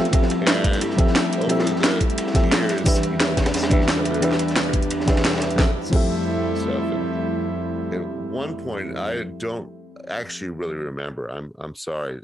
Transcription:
0.00 5.55 G3 medium
0.00 2.65 A3 medium
0.00 2.66 E4 medium
0.05 closed hi-hat soft
0.05 ride soft
0.11 0.95 F3 medium
0.11 0.96 C4 medium
0.11 0.96 G4 medium
0.11 0.97 A4 medium
0.11 0.97 E5 medium
0.11 kick loud
0.11 closed hi-hat medium
0.11 ride medium
0.22 snare soft
0.30 closed hi-hat medium
0.30 ride medium
0.47 snare loud
0.47 closed hi-hat medium
0.47 ride medium
0.57 snare soft
0.64 kick medium
0.64 closed hi-hat medium
0.64 ride medium
0.73 snare soft
0.73 closed hi-hat soft
0.81 closed hi-hat medium
0.81 ride medium
0.90 snare soft
0.96 1.46 F3 medium
0.96 1.47 C4 medium
0.96 1.48 G4 medium
0.96 1.48 A4 medium
0.96 kick loud
0.96 closed hi-hat medium
0.96 ride medium
1.00 1.49 E5 medium
1.07 snare soft
1.16 snare loud
1.16 closed hi-hat medium
1.16 ride medium
1.25 ride soft
1.33 closed hi-hat medium
1.33 ride medium
1.42 closed hi-hat soft
1.48 2.32 F3 medium
1.48 2.32 C4 medium
1.48 2.33 G4 medium
1.48 2.33 A4 medium
1.48 2.34 E5 medium
1.48 closed hi-hat medium
1.48 ride medium
1.59 snare medium
1.67 closed hi-hat medium
1.67 ride medium
1.76 snare soft
1.84 snare loud
1.84 closed hi-hat medium
1.84 ride medium
2.00 kick medium
2.00 closed hi-hat medium
2.00 ride medium
2.10 closed hi-hat soft
2.18 closed hi-hat medium
2.18 ride medium
2.27 snare soft
2.34 2.67 F3 medium
2.34 2.68 C4 medium
2.34 2.68 G4 medium
2.34 2.68 A4 medium
2.34 2.68 E5 medium
2.34 kick loud
2.34 snare soft
2.34 closed hi-hat medium
2.34 ride medium
2.43 ride soft
2.51 snare loud
2.51 closed hi-hat medium
2.51 ride medium
2.61 snare soft
2.69 5.56 E2 medium
2.69 5.56 B3 medium
2.69 5.56 D4 medium
2.69 snare soft
2.69 closed hi-hat medium
2.69 ride medium
2.78 closed hi-hat soft
2.78 ride soft
2.84 3.68 E3 medium
2.84 3.69 D4 medium
2.84 3.69 G4 medium
2.84 3.70 B4 medium
2.84 kick loud
2.84 closed hi-hat medium
2.84 ride medium
2.88 3.70 E5 medium
2.95 snare soft
3.03 closed hi-hat medium
3.03 ride medium
3.20 snare loud
3.20 closed hi-hat medium
3.20 ride medium
3.29 snare soft
3.37 kick medium
3.37 snare loud
3.37 closed hi-hat medium
3.37 ride medium
3.46 snare loud
3.46 closed hi-hat soft
3.46 ride medium
3.54 snare loud
3.54 closed hi-hat medium
3.54 ride medium
3.63 snare loud
3.63 ride medium
3.69 4.19 E3 medium
3.69 4.20 D4 medium
3.69 4.20 G4 medium
3.69 4.21 B4 medium
3.69 4.21 E5 medium
3.69 kick loud
3.69 closed hi-hat medium
3.69 ride medium
3.81 snare soft
3.88 snare loud
3.88 closed hi-hat medium
3.88 ride medium
3.97 ride soft
4.05 closed hi-hat medium
4.05 ride medium
4.14 closed hi-hat soft
4.21 5.05 E3 medium
4.21 5.05 D4 medium
4.21 5.06 G4 medium
4.21 5.06 B4 medium
4.21 5.07 E5 medium
4.21 closed hi-hat medium
4.21 ride medium
4.31 snare soft
4.31 snare medium
4.39 closed hi-hat medium
4.39 ride medium
4.48 snare soft
4.48 closed hi-hat soft
4.56 snare loud
4.56 closed hi-hat medium
4.56 ride medium
4.73 kick medium
4.73 closed hi-hat medium
4.73 ride medium
4.82 closed hi-hat soft
4.91 closed hi-hat medium
4.91 ride medium
5.00 snare soft
5.06 5.56 E3 medium
5.06 5.56 D4 medium
5.06 5.57 G4 medium
5.06 5.57 B4 medium
5.06 5.58 E5 medium
5.06 kick loud
5.06 snare loud
5.06 closed hi-hat medium
5.06 ride medium
5.16 snare loud
5.16 ride medium
5.25 snare loud
5.25 snare medium
5.25 closed hi-hat medium
5.25 ride medium
5.29 snare medium
5.29 ride medium
5.33 snare medium
5.33 ride medium
5.38 snare medium
5.38 ride medium
5.42 snare soft
5.42 closed hi-hat medium
5.42 ride medium
5.50 closed hi-hat soft
5.50 ride soft
5.56 9.07 F2 medium
5.56 5.67 F3 medium
5.56 9.07 G3 medium
5.56 9.07 A3 medium
5.56 5.68 C4 medium
5.56 9.07 C4 medium
5.56 9.07 E4 medium
5.56 5.68 G4 medium
5.56 kick loud
5.56 snare medium
5.60 5.69 A4 medium
5.60 5.70 E5 medium
5.90 9.43 F3 medium
5.90 9.44 C4 medium
5.90 9.46 G4 medium
5.90 kick loud
5.90 crash medium
5.94 9.48 A4 medium
5.94 9.49 E5 medium

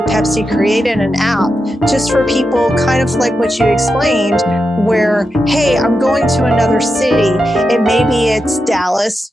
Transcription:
0.00 0.75 G#4 medium
0.00 0.75 A4 medium
0.00 0.75 F5 medium
0.06 0.44 B1 medium
0.06 0.44 D#3 medium
0.50 0.80 G#3 soft
0.50 0.80 A3 soft
0.50 0.80 B3 soft
0.50 0.80 C#4 soft
0.50 0.80 D#4 medium
0.94 1.32 F#1 medium
0.94 1.32 F#2 medium
1.39 1.68 G#3 soft
1.39 1.69 A3 soft
1.39 1.69 B3 soft
1.39 1.69 C#4 soft
1.39 1.69 D#4 soft
1.82 2.20 A#1 medium
1.82 2.10 A4 medium
1.82 2.54 D5 medium
1.82 1.89 F5 medium
2.09 2.72 F4 medium
2.09 2.71 A4 soft
2.09 2.55 C5 medium
2.26 2.56 A3 medium
2.26 2.57 A#3 soft
2.26 2.56 D4 medium
2.56 2.69 D5 medium
2.69 3.07 F1 medium
2.69 3.13 D5 medium
2.73 3.56 F4 medium
2.73 3.56 A4 medium
3.13 3.44 A3 medium
3.13 3.44 A#3 soft
3.13 3.44 D4 soft
3.13 3.44 D5 medium
3.43 3.48 D#5 medium
3.60 3.97 C2 medium
3.60 4.44 A#4 medium
3.60 3.89 F5 medium
3.88 4.02 G5 medium
4.01 4.32 A#3 soft
4.01 4.32 C4 soft
4.01 4.33 D#4 medium
4.01 4.32 D#5 medium
4.32 5.16 A4 medium
4.32 5.16 C5 medium
4.32 4.87 F5 medium
4.46 4.84 F2 medium
4.90 5.21 F#3 soft
4.90 5.21 A3 soft
4.90 5.21 D#4 soft
4.90 5.22 F4 soft
5.35 5.73 A#1 medium
5.35 5.73 D3 medium
5.64 6.49 F4 medium
5.64 6.21 A4 soft
5.64 6.09 D5 medium
5.77 6.08 A3 medium
5.77 6.09 A#3 soft
5.77 6.09 C4 soft
5.77 6.09 D4 medium
6.06 6.23 D#5 medium
6.21 6.61 F1 medium
6.21 6.49 A4 medium
6.21 6.50 D5 medium
6.21 6.40 F5 medium
6.41 6.51 E5 medium
6.51 7.06 A4 medium
6.51 6.94 D5 medium
6.51 6.97 F5 medium
6.67 6.97 A3 soft
6.67 6.97 A#3 soft
6.67 6.98 C4 soft
6.67 6.98 D4 medium
6.95 7.11 D5 medium
7.11 7.49 A1 medium
7.11 7.54 G4 medium
7.11 7.86 C5 medium
7.11 7.40 D#5 medium
7.39 7.55 F5 medium
7.54 7.85 A3 medium
7.54 7.85 C4 soft
7.54 7.85 G4 medium
7.54 7.85 D#5 medium
7.86 8.69 A4 medium
7.86 8.70 C5 medium
7.86 8.69 F#5 medium
7.98 8.37 D2 medium
8.44 8.74 C4 medium
8.44 8.74 D4 soft
8.44 8.74 D#4 soft
8.44 8.75 F#4 medium

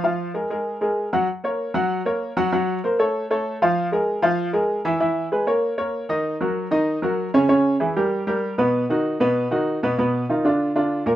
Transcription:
0.04 0.29 F3 medium
0.04 0.29 F4 medium
0.04 0.30 F5 medium
0.34 0.47 G#3 medium
0.34 0.47 G#4 medium
0.34 0.47 A#4 medium
0.50 0.76 G#3 medium
0.50 0.76 G#4 medium
0.50 0.76 A#4 medium
0.81 1.07 G#3 medium
0.81 1.07 G#4 medium
0.81 1.07 A#4 medium
1.13 1.25 F#3 medium
1.13 1.25 F#4 medium
1.13 1.26 F#5 medium
1.44 1.69 A#3 medium
1.44 1.69 A#4 medium
1.44 1.70 C#5 medium
1.74 2.00 F#3 medium
1.74 2.00 F#4 medium
1.74 2.00 F#5 medium
2.05 2.31 A#3 medium
2.05 2.31 A#4 medium
2.05 2.31 C#5 medium
2.37 2.49 F#3 medium
2.37 2.50 F#4 medium
2.37 2.50 F#5 medium
2.52 2.78 F#3 medium
2.52 2.78 F#4 medium
2.52 2.78 F#5 medium
2.84 2.96 A#3 medium
2.84 2.96 A#4 medium
2.84 2.97 C5 medium
2.99 3.24 A3 medium
2.99 3.24 A4 medium
2.99 3.25 C#5 medium
3.30 3.56 A3 medium
3.30 3.56 A4 medium
3.30 3.56 C#5 medium
3.62 3.87 F3 medium
3.62 3.87 F4 medium
3.62 3.87 F5 medium
3.92 4.17 G#3 medium
3.92 4.18 G#4 medium
3.92 4.18 A#4 medium
4.22 4.48 F3 medium
4.22 4.48 F4 medium
4.22 4.48 F5 medium
4.53 4.79 G#3 medium
4.53 4.79 G#4 medium
4.53 4.79 A#4 medium
4.85 4.98 E3 medium
4.85 4.98 E4 medium
4.85 4.98 E5 medium
5.00 5.26 E3 medium
5.00 5.26 E4 medium
5.00 5.26 E5 medium
5.32 5.44 G#3 medium
5.32 5.44 G#4 medium
5.32 5.45 B4 medium
5.47 5.72 A#3 medium
5.47 5.73 A#4 medium
5.47 5.73 C#5 medium
5.78 6.03 A#3 medium
5.78 6.03 A#4 medium
5.78 6.04 C#5 medium
6.09 6.35 D#3 medium
6.09 6.35 D#4 medium
6.09 6.35 D#5 medium
6.41 6.66 F#3 medium
6.41 6.66 F#4 medium
6.41 6.66 A#4 medium
6.71 6.97 D#3 medium
6.71 6.97 D#4 medium
6.71 6.97 D#5 medium
7.02 7.28 F#3 medium
7.02 7.28 F#4 medium
7.02 7.28 A#4 medium
7.34 7.47 C#3 medium
7.34 7.47 C#4 medium
7.34 7.47 C#5 medium
7.49 7.75 C#3 medium
7.49 7.74 C#4 medium
7.49 7.75 C#5 medium
7.80 7.93 E3 medium
7.80 7.93 E4 medium
7.80 7.93 G#4 medium
7.96 8.22 G3 medium
7.96 8.22 G4 medium
7.96 8.22 A#4 medium
8.27 8.52 G3 medium
8.27 8.53 G4 medium
8.27 8.53 A#4 medium
8.58 8.84 B2 medium
8.58 8.84 B3 medium
8.58 8.84 B4 medium
8.90 9.15 D#3 medium
8.90 9.15 D#4 medium
8.90 9.15 F#4 medium
9.20 9.46 B2 medium
9.20 9.46 B3 medium
9.20 9.46 B4 medium
9.51 9.77 D#3 medium
9.51 9.77 D#4 medium
9.51 9.77 F#4 medium
9.83 9.96 B2 medium
9.83 9.96 B3 medium
9.83 9.96 B4 medium
9.98 10.24 B2 medium
9.98 10.24 B3 medium
9.98 10.24 B4 medium
10.29 10.42 D#3 medium
10.29 10.42 D#4 medium
10.29 10.42 F4 medium
10.44 10.70 D3 medium
10.44 10.70 D4 medium
10.44 10.71 F4 medium
10.75 11.01 D3 medium
10.75 11.01 D4 medium
10.75 11.01 F4 medium
11.06 11.16 A#2 medium
11.06 11.16 A#3 medium
11.06 11.16 A#4 medium

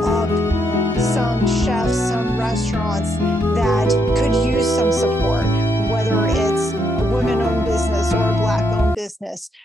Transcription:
0.00 0.25 G#4 loud
0.05 0.47 E2 medium
0.05 0.93 E3 medium
0.05 0.24 G#3 medium
0.05 0.24 D#4 medium
0.05 0.25 F#4 medium
0.05 1.82 G#4 medium
0.05 1.82 D#5 medium
0.05 1.82 F#5 medium
0.28 0.69 G#3 medium
0.28 0.69 D#4 medium
0.28 0.69 F#4 medium
0.28 0.49 G#4 medium
0.50 0.92 E2 medium
0.50 0.92 E4 medium
0.72 0.91 G#3 medium
0.72 0.91 D#4 medium
0.72 0.91 F#4 medium
0.94 1.58 B1 medium
0.94 1.82 B2 medium
0.94 1.23 G#3 medium
0.94 1.23 D#4 medium
0.94 1.37 E4 medium
0.94 1.24 F#4 medium
1.39 1.80 G#3 medium
1.39 1.81 D#4 medium
1.39 1.65 E4 medium
1.39 1.81 F#4 medium
1.61 1.82 E2 medium
1.61 2.52 F#4 medium
1.84 2.25 B1 medium
1.84 2.51 B3 medium
1.84 3.61 D4 medium
1.84 2.29 D4 medium
1.84 2.29 A4 medium
1.84 2.73 C#5 medium
1.84 2.29 C#5 medium
1.84 2.73 A5 medium
2.28 2.70 B1 medium
2.51 3.15 G#3 medium
2.51 3.15 D4 medium
2.73 3.36 E2 medium
2.73 3.61 E3 medium
2.73 3.62 G#4 medium
2.73 3.62 F5 medium
3.19 3.62 G#3 soft
3.19 3.62 D4 medium
3.19 3.40 F4 loud
3.19 3.62 F4 medium
3.40 3.61 E2 medium
3.40 3.64 G#4 medium
3.61 4.04 A1 medium
3.61 4.50 A3 medium
3.61 5.40 C4 medium
3.61 3.82 C4 medium
3.61 3.87 G4 loud
3.61 3.82 G4 medium
3.61 5.40 B4 medium
3.61 3.82 B4 medium
3.61 7.17 G5 medium
3.85 4.26 C4 medium
3.85 4.06 E4 medium
3.85 4.27 G4 medium
3.85 4.27 B4 medium
4.07 4.49 A1 medium
4.07 4.49 E4 medium
4.29 4.48 C4 medium
4.29 4.49 G4 medium
4.29 4.49 B4 medium
4.52 5.15 E2 medium
4.52 5.40 E3 medium
4.52 4.81 C4 medium
4.52 4.99 E4 medium
4.52 4.81 G4 medium
4.52 4.82 B4 medium
4.96 5.38 C4 medium
4.96 5.38 G4 medium
4.96 5.22 G4 medium
4.96 5.38 B4 medium
5.19 5.40 A1 medium
5.19 5.87 E4 medium
5.42 5.83 A1 medium
5.42 6.29 A2 medium
5.42 6.06 G3 medium
5.42 7.19 C#4 medium
5.42 6.06 C#4 medium
5.42 6.06 E4 medium
5.42 7.19 A4 medium
5.86 6.28 A1 medium
6.09 6.73 G3 medium
6.09 6.73 C#4 medium
6.09 6.73 E4 medium
6.09 6.35 E4 medium
6.31 6.95 E2 medium
6.31 7.19 E3 medium
6.31 6.71 G4 loud
6.72 6.79 G4 medium
6.77 7.20 G3 medium
6.77 7.20 C#4 soft
6.77 7.20 E4 medium
6.77 7.02 F4 medium
6.98 7.19 A1 medium
6.98 7.22 G4 medium
7.20 7.62 D2 medium
7.20 8.09 D3 medium
7.20 7.40 F3 soft
7.20 7.40 C4 medium
7.20 8.95 C4 medium
7.20 7.40 E4 medium
7.20 7.46 G4 loud
7.20 8.95 E5 medium
7.43 8.07 F3 medium
7.43 8.07 C4 medium
7.43 8.07 E4 medium
7.43 7.67 F4 medium
7.66 8.08 D2 medium
7.66 7.88 F4 medium
7.90 8.38 F4 medium
8.10 8.74 A1 medium
8.10 8.95 A2 medium
8.10 8.52 F3 medium
8.10 8.52 C4 medium
8.10 8.52 E4 medium
8.36 8.60 E4 medium
8.56 8.85 F3 medium
8.56 8.85 C4 medium
8.56 8.85 E4 medium
8.56 8.95 F4 medium
8.79 8.95 D2 medium

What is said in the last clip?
up some chefs, some restaurants that could use some support, whether it's a women owned business or a black owned business.